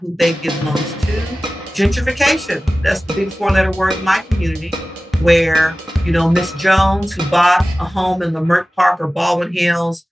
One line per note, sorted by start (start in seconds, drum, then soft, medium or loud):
0.21 snare medium
0.48 snare medium
0.61 mid tom medium
0.75 snare loud
1.03 kick loud
1.03 crash medium
1.26 closed hi-hat medium
1.42 cross-stick loud
1.42 closed hi-hat medium
1.66 closed hi-hat medium
1.85 kick loud
1.85 closed hi-hat medium
2.09 closed hi-hat medium
2.26 cross-stick loud
2.26 closed hi-hat medium
2.50 closed hi-hat medium
2.68 kick loud
2.68 closed hi-hat medium
2.92 closed hi-hat medium
3.08 cross-stick loud
3.08 closed hi-hat medium
3.31 closed hi-hat medium
3.49 kick loud
3.49 closed hi-hat medium
3.73 closed hi-hat medium
3.90 cross-stick loud
3.90 closed hi-hat medium
4.14 closed hi-hat medium
4.31 kick loud
4.31 closed hi-hat medium
4.55 closed hi-hat medium
4.72 cross-stick loud
4.72 closed hi-hat medium
4.96 closed hi-hat medium
5.14 kick loud
5.14 closed hi-hat medium
5.38 closed hi-hat medium
5.55 cross-stick loud
5.55 closed hi-hat medium
5.79 closed hi-hat medium
5.88 cross-stick medium
5.96 kick loud
5.96 closed hi-hat medium
6.19 closed hi-hat medium
6.35 cross-stick loud
6.35 closed hi-hat medium
6.59 closed hi-hat medium
6.78 kick loud
6.78 closed hi-hat medium
7.02 closed hi-hat medium
7.19 cross-stick loud
7.19 closed hi-hat medium
7.43 closed hi-hat medium
7.60 kick loud
7.60 crash medium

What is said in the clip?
who they give loans to. Gentrification, that's the big four letter word in my community, where you know, Miss Jones, who bought a home in Leimert Park or Baldwin Hills